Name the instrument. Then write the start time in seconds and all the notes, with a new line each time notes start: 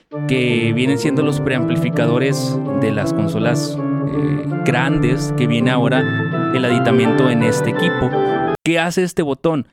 pipe organ
0.13 D3
0.50 A2
0.86 A#2
1.05 C3
1.22 D3
1.58 E3
1.95 D3
2.31 C3
2.67 C#3
3.03 E3
3.42 D3
3.78 C#3
4.15 D3
4.52 F3
4.70 E3
4.89 D3
5.61 C2 C3
5.96 A1 A2 A4
6.33 B1 B2 E4
6.69 C2 C3 F4
6.88 G4
7.05 D2 D3 A4
7.41 B1 B2 B4
7.76 C2 C3 A4
8.13 D2 D3 G4
8.30 E2 E3
8.48 G#4